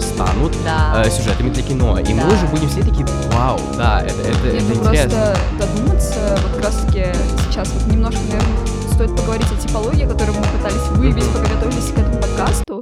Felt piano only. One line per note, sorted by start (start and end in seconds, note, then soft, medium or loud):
0.00 0.13 G3 medium
0.00 0.13 A#3 medium
0.00 0.14 F4 medium
0.00 0.14 A4 loud
0.17 1.77 G3 medium
0.17 1.77 A#3 medium
0.17 1.78 F4 medium
0.17 1.78 A4 loud
1.79 2.17 C#4 medium
1.79 2.17 E4 medium
1.79 2.17 B4 medium
1.79 2.17 D#5 medium
2.20 3.04 C#4 medium
2.20 3.04 E4 medium
2.20 3.05 B4 medium
2.20 3.05 D#5 medium
3.06 3.80 C#4 medium
3.06 3.81 E4 medium
3.06 3.81 B4 medium
3.06 3.81 D#5 medium
3.83 4.20 G#3 medium
3.83 4.20 B3 medium
3.83 4.20 F#4 medium
3.83 4.20 A#4 loud
4.23 5.84 G#3 loud
4.23 5.84 B3 medium
4.23 5.84 F#4 medium
4.23 5.85 A#4 loud
5.86 6.24 A3 medium
5.86 6.24 C4 medium
5.86 6.24 G4 medium
5.86 6.24 B4 medium
6.27 7.11 A3 medium
6.27 7.11 C4 medium
6.27 7.11 G4 medium
6.27 7.12 B4 medium
7.13 7.87 A3 medium
7.13 7.87 C4 medium
7.13 7.88 G4 medium
7.13 7.88 B4 medium
7.90 8.27 G3 medium
7.90 8.27 A#3 medium
7.90 8.27 F4 medium
7.90 8.27 A4 loud
8.30 9.91 G3 loud
8.30 9.91 A#3 medium
8.30 9.91 F4 medium
8.30 9.91 A4 loud
9.93 10.30 C#4 medium
9.93 10.30 E4 medium
9.93 10.31 B4 medium
9.93 10.31 D#5 medium
10.33 11.18 C#4 medium
10.33 11.18 E4 medium
10.33 11.18 B4 medium
10.33 11.18 D#5 medium
11.35 11.94 C#4 loud
11.35 11.94 E4 medium
11.35 11.94 B4 medium
11.35 11.95 E5 loud
11.96 12.34 G#3 medium
11.96 12.34 B3 medium
11.96 12.34 F#4 medium
11.96 12.34 A#4 loud
12.37 12.64 G#3 loud
12.37 12.64 B3 medium
12.37 12.64 F#4 medium
12.37 12.64 A#4 loud